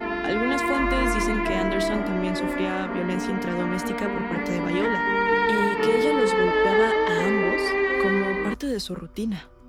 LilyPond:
<<
  \new Staff \with { instrumentName = "Cello" } { \time 3/4 \key g \dorian \tempo 4 = 64 f'4. e'8 d'4 | bes4. d'8 bes'4 | \key c \dorian a'4. g'4. | }
  \new Staff \with { instrumentName = "Grand piano" } { \clef bass \time 3/4 \key g \dorian g,16 d16 bes16 d'16 bes16 g16 d16 g16 fis,16 fis16 c'16 d'16 | g,16 d16 bes16 d'16 bes16 g16 d16 g16 bes16 g16 d16 g16 | \key c \dorian ees,16 ees16 c'16 ees'16 g'16 ees'16 c'16 ees'16 g'16 c'16 g16 ees16 | }
>>